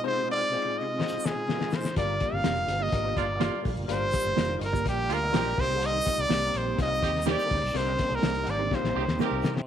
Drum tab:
HH |----------------|x-x-xxx-x-x-x-o-|x-x-x-x-x-x-x-ox|x-x-x-x-x-x-x-o-|
SD |--------o-o-oooo|----o-------o---|----o-------o-o-|----o------oo---|
BD |----------------|o-o-----o-o---o-|--o----oo-----o-|--o-----o-o---o-|

HH |x-x-xxx---------|
SD |----o---oo-oo-oo|
BD |--o-----o-------|